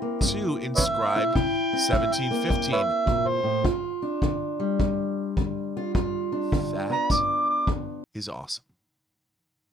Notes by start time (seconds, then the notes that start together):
Already playing: E3 C4 E4
0.02 A#3
0.21 G2, kick
0.76 E3 B4 C#5 E5, kick
1.16 E4
1.35 C3 E4 G5, kick
1.73 C4
1.92 E3 E5, kick
2.13 G5
2.31 A#3
2.49 G2, kick
2.73 B4 C#5 E5
3.06 A#2, kick
3.28 C5
3.43 A2
3.64 G2 F4, kick
4.02 D4
4.22 D3, kick
4.60 G3
4.79 G2, kick
5.37 D3, kick
5.77 F4
5.95 G2 F4, kick
6.32 D4
6.52 D3, kick
6.90 B3 A#5
7.10 G2 D6, kick
7.50 D6
7.67 D3, kick